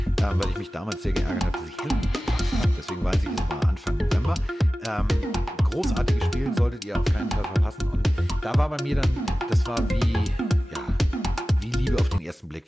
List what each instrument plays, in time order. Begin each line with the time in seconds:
0.07 fm bass F1
0.18 kick, snare
0.31 fm bass F2, synth arpeggio sound F4
0.43 fm bass F1, closed hi-hat, percussion blips
0.56 synth arpeggio sound F4
0.92 synth arpeggio sound F4, closed hi-hat
1.05 fm bass F1
1.16 fm bass F1, synth arpeggio sound F4, snare
1.29 mid tom
1.41 fm bass F1, closed hi-hat, percussion blips
1.54 synth arpeggio sound F4, percussion blips
1.66 reverse cymbal
1.78 synth arpeggio sound F4, closed hi-hat, percussion blips
1.90 fm bass G1, closed hi-hat, mid tom, percussion blips
2.03 fm bass F1, closed hi-hat
2.15 synth arpeggio sound D#4, snare
2.28 fm bass A#1, snare, percussion blips
2.39 fm bass F1, synth arpeggio sound F4, closed hi-hat
2.52 fm bass F1, mid tom
2.64 synth arpeggio sound F4, kick
2.88 synth arpeggio sound F4, closed hi-hat, percussion blips
3.02 fm bass F1
3.13 fm bass F1, kick, snare
3.26 synth arpeggio sound F4, mid tom
3.38 fm bass F1, closed hi-hat, percussion blips
3.51 synth arpeggio sound F4, percussion blips
3.62 kick
3.87 fm bass G1, synth arpeggio sound F4, closed hi-hat
4.00 fm bass F1, synth pluck G#4
4.11 synth arpeggio sound F4, kick, snare
4.25 fm bass F2, percussion blips
4.36 fm bass F1, closed hi-hat
4.49 synth arpeggio sound F4
4.61 kick
4.74 synth arpeggio sound F4
4.85 closed hi-hat
4.98 fm bass F1
5.10 fm bass F1, synth arpeggio sound F4, synth pluck A#4, kick, snare
5.23 synth pluck A#4, mid tom
5.34 fm bass F1, synth arpeggio sound F4, closed hi-hat, percussion blips
5.48 percussion blips
5.59 kick, percussion blips
5.72 synth arpeggio sound F4, closed hi-hat
5.83 fm bass G1, closed hi-hat, mid tom
5.97 fm bass F1, synth arpeggio sound F4, closed hi-hat
6.08 synth pluck G#4, kick, snare
6.21 fm bass F2, synth pluck G#4, percussion blips
6.33 fm bass F1, synth arpeggio sound F4, closed hi-hat
6.46 mid tom
6.57 synth arpeggio sound F4, kick
6.82 closed hi-hat
6.95 fm bass F1, synth arpeggio sound F4, percussion blips
7.06 fm bass F1, kick, snare
7.20 synth arpeggio sound F4, mid tom
7.31 fm bass F1, closed hi-hat, percussion blips
7.44 percussion blips
7.56 synth arpeggio sound F4, kick
7.80 fm bass G1, synth arpeggio sound F4, closed hi-hat
7.93 fm bass F1
8.05 kick, snare
8.18 fm bass F2, synth arpeggio sound F4
8.30 fm bass F1, closed hi-hat, percussion blips
8.43 synth arpeggio sound F4
8.54 kick
8.79 synth arpeggio sound F4, closed hi-hat
8.92 fm bass F1
9.03 fm bass F1, synth arpeggio sound F4, kick, snare
9.16 mid tom
9.28 fm bass F1, closed hi-hat, percussion blips
9.41 synth arpeggio sound F4, percussion blips
9.52 kick
9.65 synth arpeggio sound F4, closed hi-hat, percussion blips
9.77 fm bass G1, synth arpeggio sound F4, closed hi-hat, mid tom
9.90 fm bass F1, synth arpeggio sound C5, closed hi-hat
10.02 synth arpeggio sound D#4, kick, snare
10.15 fm bass F2, synth arpeggio sound G#4, percussion blips
10.26 fm bass F1, closed hi-hat
10.39 synth arpeggio sound F4, mid tom
10.51 synth arpeggio sound F4, kick, closed hi-hat
10.75 synth arpeggio sound F4, closed hi-hat, percussion blips
10.88 fm bass F1
11.00 fm bass F1, kick, snare, closed hi-hat
11.13 synth arpeggio sound F4, mid tom
11.25 fm bass F1, closed hi-hat, percussion blips
11.38 synth arpeggio sound F4, closed hi-hat, percussion blips
11.49 kick, closed hi-hat
11.62 closed hi-hat
11.74 fm bass G1, synth arpeggio sound F4, closed hi-hat
11.87 fm bass F1, synth pluck G#4, closed hi-hat
11.98 synth arpeggio sound F4, kick, snare, closed hi-hat
12.11 fm bass F2, closed hi-hat, percussion blips